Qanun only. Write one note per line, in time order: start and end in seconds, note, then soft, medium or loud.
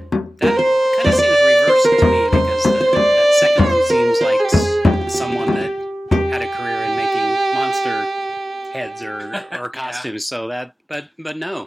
0.00 0.24 C5 medium
0.42 1.55 A#4 medium
0.59 1.64 C5 medium
1.04 1.18 D5 medium
1.18 2.17 D5 medium
1.67 1.91 C5 medium
1.84 1.98 A#4 medium
1.92 2.33 C5 medium
1.98 3.11 A#4 medium
2.33 2.80 C5 medium
2.81 3.57 C5 medium
2.93 3.42 D5 medium
3.42 4.41 D5 medium
3.58 4.21 C5 medium
3.90 5.03 A#4 medium
4.21 5.26 C5 medium
4.52 4.92 G#4 medium
4.86 4.93 G4 medium
4.93 5.01 G4 soft
5.01 5.07 G4 soft
5.07 5.14 G4 soft
5.14 5.21 G4 soft
5.21 5.32 G4 soft
5.32 5.39 G4 soft
5.39 5.46 G4 soft
5.47 5.52 G4 soft
5.53 5.61 G4 soft
5.61 6.12 G4 soft
6.12 9.66 G4 medium